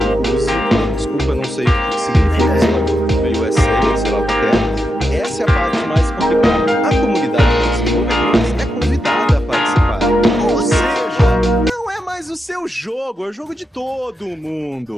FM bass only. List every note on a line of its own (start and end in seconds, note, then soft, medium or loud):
0.00 0.60 G#1 loud
0.72 1.05 G#1 medium
1.19 1.36 C2 medium
2.15 3.46 D#2 medium
3.58 4.41 G#1 loud
4.53 4.86 G#1 medium
5.00 5.17 C2 medium
6.20 6.39 D#1 soft
6.43 6.60 D#1 medium
7.39 8.22 A#1 loud
8.33 8.67 A#1 loud
8.81 8.98 D2 medium
9.77 10.60 F1 medium
11.19 11.70 A#1 loud